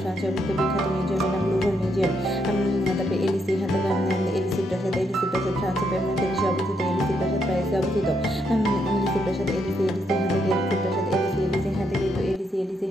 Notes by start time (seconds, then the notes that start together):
Already playing: G2 E4 G4 C5 E5
0.16 G3 C4 E4, high conga, claves
0.36 D2 C3 E3 G3 C4 E4, high bongo, low bongo, high conga
0.57 G3 C4 E4 E5 G5 C6 E6, high conga
0.78 D3 A3 C4 F4 D5 F5 A5 D6, high bongo, claves
0.99 A3 C4 F4, high bongo, high conga
1.20 D3 A3 C4 F4 D5 F5 A5 D6, high bongo, high conga
1.41 A1, high conga
1.62 muted steel-string acoustic guitar stroke, high bongo, high conga, low conga, claves
1.82 A3 C4 F4, high bongo, high conga, low conga
2.02 C2 D3 A3 C4 F4 C5 D5 F5, high bongo, low bongo, high conga, claves
2.24 A3 C4 F4 G4 C5 E5 G5, high bongo
2.45 C3 E3 G3 C4 E4, high bongo, high conga
2.65 G3 C4 E4, high conga
2.86 C3 E3 G3 C4 E4, high bongo, high conga, claves
3.07 G2
3.28 muted steel-string acoustic guitar stroke, high bongo, high conga
3.48 G3 C4 E4, high conga, claves
3.68 G2 C3 E3 G3 C4 E4 A4 A5, high bongo, low bongo, high conga
3.90 G3 C4 E4 B4 F5 G5 B5
4.10 G3 B3 F4, high bongo, high conga, claves
4.31 B3 F4, high bongo, high conga
4.51 G3 B3 F4, high bongo, high conga
4.72 B2, high conga
4.93 muted steel-string acoustic guitar stroke, high bongo, high conga, low conga, claves
5.13 B3 F4 E6, high bongo, high conga
5.34 C2 G3 B3 F4 D6, high bongo, low bongo, high conga, claves
5.55 B3 F4 B5, high bongo, high conga
5.75 C3 E3 G3 C4 E4 C6, high bongo, high conga
5.96 G3 C4 E4 E5, high conga
6.16 C3 E3 G3 C4 E4 G5, high bongo, high conga, claves
6.38 G2 C6
6.58 B5, muted steel-string acoustic guitar stroke, high bongo, high conga
6.79 G3 C4 E4 A5, high conga, claves
6.99 D2 C3 E3 G3 C4 E4 G5, high bongo, low bongo, high conga
7.20 G3 C4 E4 E5
7.41 D3 A3 C4 F4 F5, high bongo, high conga, claves
7.62 A3 C4 F4 A4, high bongo, high conga
7.82 D3 A3 C4 F4 C5, high bongo, high conga
8.03 D2 E5, high conga
8.24 F5, muted steel-string acoustic guitar stroke, high bongo, high conga, low conga, claves
8.44 A3 C4 F4 A5, high bongo, high conga
8.65 C2 D3 A3 C4 F4 B5, high bongo, low bongo, high conga, claves
8.86 A3 C4 F4 A5, high bongo
9.06 C3 E3 G3 C4 E4 G5, high bongo, high conga
9.27 G3 C4 E4, high conga
9.47 C3 E3 G3 C4 E4, high bongo, high conga, claves
9.68 G2
9.89 muted steel-string acoustic guitar stroke, high bongo, high conga
10.09 G3 C4 E4 G4 C5 E5 G5, high conga, claves
10.29 G2 C3 E3 G3 C4 E4 G4 C5 E5, high bongo, low bongo, high conga
10.50 G3 C4 E4 B4 F5 G5 B5
10.71 G3 B3 F4, high bongo, high conga, claves
10.92 B3 F4 A4 A5, high bongo, high conga
11.11 G3 B3 F4 G4 B4 D5 G5, high bongo, high conga
11.33 D2, high conga
11.53 muted steel-string acoustic guitar stroke, high bongo, high conga, low conga, claves
11.74 B3 F4, high bongo, high conga, low conga
11.94 C2 G3 B3 F4, high bongo, low bongo, high conga, claves
12.15 B3 F4, high bongo, low conga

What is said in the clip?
ফ্রান্সে অবস্থিত বিখ্যাত মিউজিয়ামের নাম লুভর মিউজিয়াম। তারপরে এলিসি হ্যাঁ থেকে এলিসি প্রাসাদ এলিসি প্রাসাদ ফ্রান্সে প্যারিসে অবস্থিত, এলিসি প্রাসাদ প্যারিসে অবস্থিত। এলিসি প্রাসাদ, এলিসি এলিসি হ্যাঁ থেকে এলিসি প্রাসাদ, এলিসি এলিসি হ্যাঁ থেকে তো এলিসি এলিসি